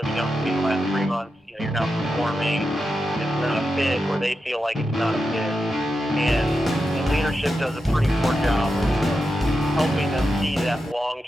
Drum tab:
HH |----------------|----------------|----------------|----------------|
SD |----------------|----------------|----------------|----------------|
BD |----------------|----------------|----------------|----------------|

HH |o-o-o-o-o-o-o-o-|o-o-o-o-o-o-o-o-|o-o-o-o-o-o-o-o-|
SD |----o-------o---|----o------oo---|----o-------o---|
BD |o-------o-------|o-o---o---o-----|o-------o-------|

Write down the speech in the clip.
have you done for me in the last three months? You know, you're not performing. It's not a fit, or they feel like it's not a fit, and and leadership does a pretty poor job of, of helping them see that long